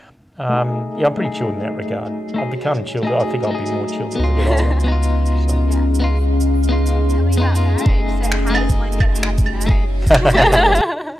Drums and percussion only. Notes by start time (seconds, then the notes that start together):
0.91 shaker
1.14 shaker
1.37 shaker
1.60 shaker
1.83 shaker
2.05 shaker
2.28 shaker
2.74 shaker
2.97 shaker
3.20 shaker
3.43 shaker
3.66 shaker
3.88 shaker
4.11 shaker
4.57 shaker
4.80 shaker
5.03 shaker
5.26 shaker
5.49 shaker
5.72 shaker
5.95 shaker
6.40 shaker
6.63 shaker
6.86 shaker
7.09 shaker
7.32 shaker
7.55 shaker
7.78 shaker
7.86 kick
8.24 shaker
8.32 finger snap
8.47 shaker
8.55 claves
8.69 kick, shaker
8.92 shaker
9.00 kick, claves
9.15 shaker
9.23 finger snap
9.38 kick, shaker
9.46 claves
9.61 shaker
9.69 kick
10.07 kick, shaker
10.14 finger snap
10.30 shaker
10.37 claves
10.52 shaker
10.75 shaker